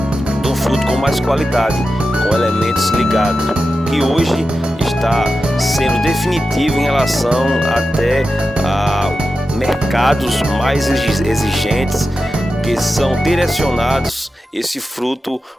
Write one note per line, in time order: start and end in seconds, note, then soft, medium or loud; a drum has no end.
0.00 0.22 C#2 loud
0.00 0.42 F#2 medium
0.00 0.12 A#4 soft
0.00 0.12 C#5 medium
0.00 0.12 E5 medium
0.12 0.55 E3 medium
0.12 0.55 A#3 medium
0.12 0.55 C#4 medium
0.12 muted cavaquinho stroke soft
0.12 pandeiro medium
0.26 0.41 C#2 medium
0.26 0.59 A#4 medium
0.26 0.59 C#5 medium
0.26 0.58 E5 medium
0.26 pandeiro medium
0.44 0.97 C#2 loud
0.44 1.04 C#3 medium
0.44 pandeiro medium
0.61 1.03 E3 medium
0.61 1.03 A#3 medium
0.61 1.03 C#4 medium
0.61 0.75 A#4 medium
0.61 0.75 C#5 medium
0.61 0.77 D5 medium
0.61 0.75 E5 medium
0.61 pandeiro soft
0.74 0.90 F#4 medium
0.74 0.90 A#4 medium
0.74 0.89 C#5 medium
0.74 0.93 E5 medium
0.74 0.88 E5 medium
0.74 pandeiro medium
0.89 1.06 A#4 medium
0.89 1.05 C#5 medium
0.89 1.05 E5 medium
0.89 1.09 F5 medium
0.89 pandeiro medium
1.06 1.60 B1 loud
1.06 1.66 B2 medium
1.06 1.37 A3 medium
1.06 1.21 D4 medium
1.06 1.37 D4 medium
1.06 1.37 F#4 medium
1.06 1.21 A4 medium
1.06 1.22 B4 medium
1.06 1.22 D5 medium
1.06 1.25 F#5 medium
1.06 pandeiro medium
1.23 1.37 A4 medium
1.23 muted cavaquinho stroke soft
1.23 pandeiro soft
1.36 1.52 D4 medium
1.36 1.52 A4 medium
1.36 1.52 B4 medium
1.36 1.53 C#5 medium
1.36 1.51 D5 medium
1.36 pandeiro medium
1.52 1.95 A3 medium
1.52 1.95 D4 medium
1.52 1.95 F#4 medium
1.52 1.68 A4 medium
1.52 1.68 B4 medium
1.52 1.67 D5 medium
1.52 1.70 F#5 medium
1.52 pandeiro medium
1.68 2.22 B1 loud
1.68 2.29 F#2 medium
1.68 1.83 D4 medium
1.68 1.84 A4 medium
1.68 1.84 B4 medium
1.68 1.84 D5 medium
1.68 1.86 G#5 medium
1.68 pandeiro medium
1.84 2.14 A4 medium
1.84 2.14 B4 medium
1.84 2.12 D5 medium
1.84 2.01 B5 medium
1.84 pandeiro soft
1.99 2.26 A3 medium
1.99 2.27 D4 medium
1.99 2.27 F#4 medium
1.99 2.15 D6 medium
1.99 pandeiro medium
2.13 2.30 A4 medium
2.13 2.30 B4 medium
2.13 2.29 D5 medium
2.13 2.30 F#6 loud
2.13 pandeiro medium
2.31 2.71 F#2 loud
2.31 2.91 B2 medium
2.31 2.50 A3 medium
2.31 2.46 D4 soft
2.31 2.50 D4 medium
2.31 2.51 F#4 medium
2.31 2.46 A4 medium
2.31 2.47 B4 medium
2.31 2.46 D5 medium
2.31 4.16 E6 loud
2.31 pandeiro medium
2.47 2.61 A4 soft
2.47 2.62 B4 medium
2.47 2.62 D5 medium
2.47 pandeiro soft
2.61 3.04 A3 medium
2.61 3.05 D4 medium
2.61 3.05 F#4 medium
2.61 muted cavaquinho stroke soft
2.61 pandeiro medium
2.76 2.90 F#2 medium
2.76 3.08 A4 medium
2.76 3.08 B4 medium
2.76 3.07 D5 medium
2.76 pandeiro medium
2.94 3.47 D2 loud
2.94 3.53 F#2 medium
2.94 pandeiro medium
3.09 3.51 A3 medium
3.09 3.52 D4 medium
3.09 3.52 F#4 medium
3.09 3.23 A4 medium
3.09 3.24 B4 medium
3.09 3.24 D5 medium
3.09 pandeiro soft
3.23 3.38 D4 soft
3.23 3.38 A4 medium
3.23 3.38 B4 medium
3.23 3.37 D5 medium
3.23 pandeiro medium
3.38 3.55 A4 medium
3.38 3.54 B4 medium
3.38 3.54 D5 medium
3.38 pandeiro medium
3.56 4.09 E2 loud
3.56 4.15 E3 medium
3.56 3.85 B3 medium
3.56 3.86 D4 medium
3.56 3.71 D4 medium
3.56 3.86 G#4 medium
3.56 3.71 G#4 medium
3.56 3.72 B4 medium
3.56 3.72 E5 medium
3.56 pandeiro medium
3.73 muted cavaquinho stroke soft
3.73 pandeiro soft
3.86 4.02 D4 medium
3.86 4.02 G#4 medium
3.86 4.02 B4 medium
3.86 4.01 E5 medium
3.86 pandeiro medium
4.01 4.44 B3 medium
4.01 4.44 D4 medium
4.01 4.44 G#4 medium
4.01 4.18 G#4 medium
4.01 4.18 B4 medium
4.01 4.17 E5 medium
4.01 pandeiro medium
4.18 4.72 E2 loud
4.18 4.78 B2 medium
4.18 4.33 D4 medium
4.18 4.34 G#4 soft
4.18 4.34 B4 medium
4.18 4.34 E5 medium
4.18 pandeiro medium
4.35 4.64 G#4 medium
4.35 4.62 B4 medium
4.35 4.61 E5 medium
4.35 pandeiro soft
4.48 4.76 B3 medium
4.48 4.76 D4 medium
4.48 4.76 G#4 medium
4.48 pandeiro medium
4.63 4.80 G#4 medium
4.63 4.79 B4 medium
4.63 4.79 E5 medium
4.63 pandeiro medium
4.80 5.21 B1 medium
4.80 5.41 E3 medium
4.80 5.00 B3 medium
4.80 4.95 D4 soft
4.80 5.00 D4 medium
4.80 4.96 G#4 soft
4.80 5.01 G#4 medium
4.80 4.96 B4 medium
4.80 4.96 E5 medium
4.80 5.10 G#5 medium
4.80 pandeiro medium
4.97 5.10 G#4 medium
4.97 5.11 B4 medium
4.97 5.11 E5 medium
4.97 pandeiro soft
5.10 5.54 B3 medium
5.10 5.54 D4 medium
5.10 5.55 G#4 medium
5.10 5.41 F#5 loud
5.10 muted cavaquinho stroke soft
5.10 pandeiro medium
5.25 5.40 B1 medium
5.25 5.58 G#4 medium
5.25 5.58 B4 medium
5.25 5.57 E5 medium
5.25 pandeiro medium
5.43 5.70 B1 loud
5.43 6.03 B2 medium
5.43 5.62 D5 loud
5.43 pandeiro medium
5.59 6.02 B3 medium
5.59 6.02 D4 medium
5.59 6.02 G#4 medium
5.59 5.72 G#4 medium
5.59 5.73 B4 medium
5.59 5.74 E5 medium
5.59 5.76 F#5 loud
5.59 pandeiro soft
5.72 5.87 F#1 medium
5.72 5.88 D4 soft
5.72 5.89 G#4 medium
5.72 5.87 B4 medium
5.72 5.86 E5 medium
5.72 6.24 G#5 loud
5.72 pandeiro medium
5.88 6.03 G#1 medium
5.88 6.04 G#4 medium
5.88 6.04 B4 medium
5.88 6.04 E5 medium
5.88 pandeiro medium
6.05 6.59 A1 medium
6.05 6.66 A3 medium
6.05 6.36 C#4 soft
6.05 6.36 E4 medium
6.05 6.20 G#4 soft
6.05 6.36 G#4 medium
6.05 6.20 C#5 medium
6.05 6.21 E5 medium
6.05 6.21 A5 medium
6.05 pandeiro medium
6.21 6.40 A5 loud
6.21 muted cavaquinho stroke soft
6.21 pandeiro soft
6.35 6.51 G#4 medium
6.35 6.51 C#5 medium
6.35 6.51 E5 medium
6.35 6.69 F#5 loud
6.35 6.49 A5 medium
6.35 pandeiro medium
6.50 6.94 C#4 medium
6.50 6.95 E4 medium
6.50 6.95 G#4 medium
6.50 6.67 C#5 medium
6.50 6.67 E5 medium
6.50 6.66 A5 medium
6.50 pandeiro medium
6.67 7.22 A1 medium
6.67 7.28 E3 medium
6.67 6.83 G#4 soft
6.67 6.83 C#5 medium
6.67 6.84 E5 medium
6.67 7.02 F#5 loud
6.67 6.83 A5 soft
6.67 pandeiro medium
6.84 7.15 C#5 soft
6.84 7.13 E5 soft
6.84 7.12 A5 medium
6.84 pandeiro soft
6.98 7.18 C#4 medium
6.98 7.18 E4 medium
6.98 7.18 G#4 medium
6.98 7.17 E5 medium
6.98 pandeiro medium
7.14 7.30 C#5 medium
7.14 7.31 D5 medium
7.14 7.30 E5 medium
7.14 7.29 A5 medium
7.14 pandeiro medium
7.31 7.71 E2 medium
7.31 7.91 A3 medium
7.31 7.58 C#4 medium
7.31 7.58 E4 medium
7.31 7.46 G#4 soft
7.31 7.58 G#4 medium
7.31 7.46 C#5 medium
7.31 7.92 C#5 loud
7.31 7.47 E5 soft
7.31 7.46 A5 soft
7.31 pandeiro medium
7.47 7.61 C#5 medium
7.47 7.61 E5 medium
7.47 7.62 A5 medium
7.47 pandeiro soft
7.62 7.92 C#4 medium
7.62 7.92 E4 medium
7.62 7.92 G#4 medium
7.62 muted cavaquinho stroke soft
7.62 pandeiro medium
7.76 7.90 E2 medium
7.76 8.09 C#5 medium
7.76 8.08 E5 medium
7.76 8.08 A5 medium
7.76 pandeiro medium
7.93 8.47 G#1 loud
7.93 8.54 E3 medium
7.93 8.13 C#5 medium
7.93 pandeiro medium
8.10 8.53 C#4 medium
8.10 8.53 E4 medium
8.10 8.53 G#4 medium
8.10 8.26 B4 medium
8.10 8.24 C#5 soft
8.10 8.24 E5 medium
8.10 8.25 A5 medium
8.10 pandeiro soft
8.24 8.39 G#4 soft
8.24 8.39 C#5 soft
8.24 8.70 C#5 medium
8.24 8.38 E5 soft
8.24 8.37 A5 soft
8.24 pandeiro medium
8.38 8.56 C#5 medium
8.38 8.55 E5 medium
8.38 8.54 A5 medium
8.38 pandeiro medium
8.56 9.10 F#1 medium
8.56 9.17 F#3 medium
8.56 8.99 C#4 soft
8.56 8.71 E4 soft
8.56 8.99 E4 soft
8.56 8.72 A4 soft
8.56 8.99 A4 medium
8.56 8.72 C#5 medium
8.56 8.72 F#5 soft
8.56 pandeiro medium
8.72 9.04 G#5 medium
8.72 muted cavaquinho stroke soft
8.72 pandeiro soft
8.86 9.02 E4 medium
8.86 9.02 A4 medium
8.86 9.02 C#5 medium
8.86 9.00 F#5 medium
8.86 pandeiro medium
9.01 9.45 C#4 medium
9.01 9.45 E4 medium
9.01 9.46 A4 medium
9.01 9.19 A4 soft
9.01 9.18 C#5 medium
9.01 9.17 F#5 medium
9.01 9.35 F#5 medium
9.01 pandeiro medium
9.19 9.73 F#1 medium
9.19 9.79 C#3 medium
9.19 9.34 E4 soft
9.19 9.34 A4 medium
9.19 9.35 C#5 soft
9.19 9.34 F#5 medium
9.19 pandeiro medium
9.35 9.65 A4 soft
9.35 9.44 D5 medium
9.35 9.63 F#5 medium
9.35 pandeiro soft
9.49 9.69 C#4 medium
9.49 9.69 E4 medium
9.49 9.69 A4 medium
9.49 pandeiro medium
9.64 9.81 A4 medium
9.64 9.81 C#5 medium
9.64 9.96 C#5 medium
9.64 9.80 F#5 medium
9.64 pandeiro medium
9.81 10.22 C#2 loud
9.81 10.42 F#3 medium
9.81 10.00 C#4 medium
9.81 10.00 E4 medium
9.81 9.97 E4 soft
9.81 10.01 A4 medium
9.81 9.97 A4 soft
9.81 9.98 C#5 soft
9.81 9.97 F#5 medium
9.81 pandeiro medium
9.98 10.12 A4 medium
9.98 10.28 C#5 medium
9.98 10.13 C#5 medium
9.98 10.13 F#5 medium
9.98 pandeiro soft
10.12 10.55 C#4 medium
10.12 10.55 E4 medium
10.12 10.56 A4 medium
10.12 muted cavaquinho stroke soft
10.12 pandeiro medium
10.27 10.42 C#2 medium
10.27 10.60 A4 medium
10.27 10.60 C#5 medium
10.27 10.49 E5 medium
10.27 10.59 F#5 medium
10.27 pandeiro medium
10.44 10.99 C#2 medium
10.44 11.05 C#3 medium
10.44 10.63 C#5 medium
10.44 pandeiro medium
10.61 11.04 C#4 medium
10.61 11.04 E4 medium
10.61 11.04 A4 medium
10.61 10.76 A4 medium
10.61 10.69 B4 medium
10.61 10.76 C#5 medium
10.61 10.76 F#5 medium
10.61 pandeiro soft
10.75 10.91 E4 soft
10.75 10.92 A4 soft
10.75 10.91 C#5 medium
10.75 11.22 C#5 medium
10.75 10.90 F#5 soft
10.75 pandeiro medium
10.90 11.08 A4 medium
10.90 11.07 C#5 medium
10.90 11.06 F#5 medium
10.90 pandeiro medium
11.08 11.62 F#1 loud
11.08 11.68 F#3 medium
11.08 11.38 A3 medium
11.08 11.23 D4 medium
11.08 11.38 D4 medium
11.08 11.38 A4 medium
11.08 11.23 A4 soft
11.08 11.24 D5 medium
11.08 11.24 F#5 medium
11.08 pandeiro medium
11.24 11.57 G#5 medium
11.24 muted cavaquinho stroke soft
11.24 pandeiro soft
11.38 11.54 D4 medium
11.38 11.54 A4 medium
11.38 11.53 D5 medium
11.38 11.52 F#5 medium
11.38 pandeiro medium
11.53 11.97 A3 medium
11.53 11.97 D4 medium
11.53 11.97 A4 medium
11.53 11.70 A4 medium
11.53 11.70 D5 medium
11.53 11.69 F#5 medium
11.53 11.87 F#5 medium
11.53 pandeiro medium
11.70 12.25 F#1 medium
11.70 12.31 F#3 medium
11.70 11.86 D4 soft
11.70 11.86 A4 medium
11.70 11.87 D5 soft
11.70 11.86 F#5 medium
11.70 pandeiro medium
11.87 12.18 A4 medium
11.87 12.17 D5 medium
11.87 12.16 F#5 medium
11.87 pandeiro soft
12.01 12.21 A3 medium
12.01 12.21 D4 medium
12.01 12.21 A4 medium
12.01 pandeiro medium
12.16 12.34 A4 medium
12.16 12.33 D5 medium
12.16 12.29 E5 medium
12.16 12.32 F#5 medium
12.16 pandeiro medium
12.28 12.37 F#5 medium
12.34 12.74 A1 loud
12.34 12.94 F#3 medium
12.34 12.53 A3 medium
12.34 12.49 D4 soft
12.34 12.53 D4 soft
12.34 12.53 A4 medium
12.34 12.49 A4 soft
12.34 12.50 D5 medium
12.34 12.52 E5 medium
12.34 12.49 F#5 soft
12.34 pandeiro medium
12.50 12.64 A4 medium
12.50 12.64 D5 medium
12.50 12.81 D5 medium
12.50 12.65 F#5 medium
12.50 pandeiro soft
12.65 12.95 A3 medium
12.65 12.95 D4 medium
12.65 12.95 A4 medium
12.65 muted cavaquinho stroke soft
12.65 pandeiro medium
12.79 12.94 A1 medium
12.79 13.12 A4 medium
12.79 13.11 D5 medium
12.79 12.88 D5 medium
12.79 13.11 F#5 medium
12.79 pandeiro medium
12.96 13.51 F#1 loud
12.96 13.57 F#3 medium
12.96 13.19 D5 medium
12.96 pandeiro medium
13.12 13.55 A3 medium
13.12 13.55 D4 medium
13.12 13.56 A4 medium
13.12 13.25 A4 medium
13.12 13.26 D5 medium
13.12 13.27 F#5 medium
13.12 pandeiro soft
13.17 13.33 F#5 medium
13.26 13.42 D4 soft
13.26 13.42 A4 soft
13.26 13.41 D5 medium
13.26 13.40 F#5 medium
13.26 pandeiro medium
13.32 13.46 G#5 medium
13.41 13.58 A4 medium
13.41 13.58 D5 medium
13.41 13.57 F#5 medium
13.41 pandeiro medium
13.46 14.09 F#5 medium
13.59 14.09 E1 medium
13.59 14.09 E3 soft
13.59 14.02 B3 medium
13.59 13.74 D4 soft
13.59 14.02 D4 medium
13.59 13.74 G#4 medium
13.59 14.02 G#4 medium
13.59 13.75 B4 medium
13.59 13.75 E5 medium
13.59 pandeiro medium
13.75 muted cavaquinho stroke soft
13.75 pandeiro soft
13.90 14.05 D4 medium
13.90 14.05 G#4 medium
13.90 14.04 B4 medium
13.90 14.03 E5 medium
13.90 pandeiro medium
14.04 14.09 B3 medium
14.04 14.09 D4 medium
14.04 14.09 G#4 medium
14.04 14.09 B4 medium
14.04 14.09 E5 medium
14.04 pandeiro medium